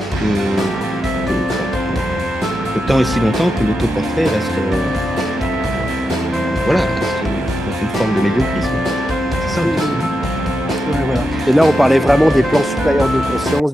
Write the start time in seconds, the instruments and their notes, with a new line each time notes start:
Already playing: clean electric guitar G3 A4
0.00 clean electric guitar G4, snare
0.11 picked electric bass F1, overdriven electric guitar F3 G3 C4 F4 A4, kick, crash, tambourine
0.35 overdriven electric guitar C4 F4 A4, closed hi-hat, tambourine
0.57 picked electric bass A1, overdriven electric guitar G3 C4 F4 A4, melodica G4, snare, closed hi-hat, tambourine
0.81 picked electric bass A1, overdriven electric guitar C4 F4 A4, closed hi-hat, tambourine
1.03 picked electric bass C2, overdriven electric guitar F3 G3 C4 F4 A4, melodica E5, kick, closed hi-hat, tambourine
1.26 picked electric bass B1, overdriven electric guitar C4 F4 A4, melodica D5, kick, closed hi-hat
1.49 overdriven electric guitar G3 C4 F4, snare, closed hi-hat, tambourine
1.53 overdriven electric guitar A4
1.72 picked electric bass G1, overdriven electric guitar F4 A4, melodica C5, kick, closed hi-hat, tambourine
1.76 overdriven electric guitar C4
1.95 picked electric bass F1, overdriven electric guitar F3 G3 C4 F4 A4, melodica C5, kick, closed hi-hat, tambourine
2.18 overdriven electric guitar C4 F4 A4, closed hi-hat, tambourine
2.41 picked electric bass A1, overdriven electric guitar G3 C4 F4 A4, melodica A4, snare, closed hi-hat, tambourine
2.64 picked electric bass A1, overdriven electric guitar C4 F4 A4, melodica A4, closed hi-hat, tambourine
2.87 picked electric bass C2, overdriven electric guitar F3 G3 C4 F4 A4, kick, closed hi-hat, tambourine
3.11 picked electric bass B1, overdriven electric guitar C4 F4 A4, kick, closed hi-hat
3.33 overdriven electric guitar G3 C4 F4 A4, snare, closed hi-hat, tambourine
3.57 picked electric bass C2, overdriven electric guitar C4 F4 A4, kick, closed hi-hat, tambourine
3.80 picked electric bass D2, overdriven electric guitar D3 A3 C4 F4 A4, kick, closed hi-hat, tambourine
4.03 overdriven electric guitar C4 F4 A4, closed hi-hat, tambourine
4.25 picked electric bass F2, overdriven electric guitar A3 C4 F4 A4, melodica C5, snare, closed hi-hat, tambourine
4.48 picked electric bass F2, overdriven electric guitar C4 F4 A4, closed hi-hat, tambourine
4.71 picked electric bass A1, overdriven electric guitar D3 A3 C4 F4 A4, melodica D5, kick, closed hi-hat
4.94 picked electric bass F1, overdriven electric guitar C4 F4 A4, kick, closed hi-hat, tambourine
5.16 overdriven electric guitar A3 C4 F4 A4, snare, closed hi-hat, tambourine
5.40 picked electric bass B1, overdriven electric guitar C4 F4 A4, melodica E5, kick, closed hi-hat, tambourine
5.63 picked electric bass C2, overdriven electric guitar C3 E3 G3 C4 E4 A4, kick, closed hi-hat, tambourine
5.86 overdriven electric guitar G3 C4 E4 A4, closed hi-hat, tambourine
6.09 picked electric bass E2, overdriven electric guitar G3 C4 E4 A4, snare, closed hi-hat, tambourine
6.32 picked electric bass E2, overdriven electric guitar G3 C4 E4 A4, melodica C5, closed hi-hat, tambourine
6.55 picked electric bass G1, overdriven electric guitar C3 E3 G3 C4 E4 A4, kick, closed hi-hat
6.78 picked electric bass E1, overdriven electric guitar G3 C4 E4 A4, kick, closed hi-hat, tambourine
7.01 overdriven electric guitar G3 C4 E4 A4, snare, closed hi-hat, tambourine
7.25 picked electric bass G1, overdriven electric guitar G3 C4 E4 A4, kick, open hi-hat, tambourine
7.47 picked electric bass F1, overdriven electric guitar F3 G3 C4 F4 A4, kick, closed hi-hat, tambourine
7.71 overdriven electric guitar C4 F4 A4, closed hi-hat, tambourine
7.93 picked electric bass A1, overdriven electric guitar G3 C4 F4 A4, melodica G4, snare, closed hi-hat, tambourine
8.16 picked electric bass A1, overdriven electric guitar C4 F4 A4, closed hi-hat, tambourine
8.39 picked electric bass C2, overdriven electric guitar F3 G3 C4 F4 A4, melodica E5, kick, closed hi-hat
8.62 picked electric bass B1, overdriven electric guitar C4 F4 A4, melodica D5, kick, closed hi-hat
8.85 overdriven electric guitar G3 C4 F4 A4, snare, closed hi-hat, tambourine
9.08 picked electric bass G1, overdriven electric guitar C4 F4 A4, melodica C5, kick, closed hi-hat, tambourine
9.31 picked electric bass F1, overdriven electric guitar F3 G3 C4 F4 A4, melodica C5, kick, closed hi-hat, tambourine
9.54 overdriven electric guitar C4 F4 A4, closed hi-hat, tambourine
9.76 picked electric bass A1, overdriven electric guitar G3 C4 F4 A4, melodica A4, snare, closed hi-hat, tambourine
9.99 picked electric bass A1, overdriven electric guitar C4 F4 A4, melodica A4, closed hi-hat, tambourine
10.22 picked electric bass C2, overdriven electric guitar F3 G3 C4 F4 A4, kick, closed hi-hat, tambourine
10.45 picked electric bass B1, overdriven electric guitar C4 F4 A4, kick, closed hi-hat, tambourine
10.69 overdriven electric guitar G3 C4 F4 A4, snare, closed hi-hat, tambourine
10.91 picked electric bass C2, overdriven electric guitar C4 F4 A4, kick, closed hi-hat, tambourine
11.15 picked electric bass D2, overdriven electric guitar D3 A3 C4 F4 A4, kick, closed hi-hat, tambourine
11.38 overdriven electric guitar C4 F4 A4, closed hi-hat, tambourine
11.61 picked electric bass F2, overdriven electric guitar A3 C4 F4, melodica C5, snare, closed hi-hat, tambourine
11.65 overdriven electric guitar A4
11.84 picked electric bass F2, overdriven electric guitar F4 A4, closed hi-hat, tambourine
11.88 overdriven electric guitar C4
12.07 picked electric bass A1, overdriven electric guitar D3 A3 C4 F4 A4, melodica D5, kick, closed hi-hat
12.30 picked electric bass A1, overdriven electric guitar F4 A4, kick, closed hi-hat, tambourine
12.35 overdriven electric guitar C4
12.44 melodica C5
12.53 overdriven electric guitar A3 C4 F4, clean electric guitar A4, snare, closed hi-hat, tambourine
12.57 overdriven electric guitar A4
12.76 picked electric bass D2, overdriven electric guitar C4 F4 A4, melodica B4, kick, closed hi-hat, tambourine
12.99 picked electric bass C2, overdriven electric guitar C3 E3 G3 C4 E4 A4, melodica A4, kick, closed hi-hat, tambourine
13.22 overdriven electric guitar G3 C4 E4 A4, closed hi-hat, tambourine
13.45 picked electric bass E2, overdriven electric guitar G3 C4 E4 A4, melodica C5, snare, closed hi-hat, tambourine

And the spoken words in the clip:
que, que, quand, quand, que tant et si longtemps que l'autoportrait reste, euh, euh, voilà, reste dans une forme de médiocrisme, quoi. C'est ça aussi. Hein. Ouais, voilà. Et là, on parlait vraiment des plans supérieurs de conscience,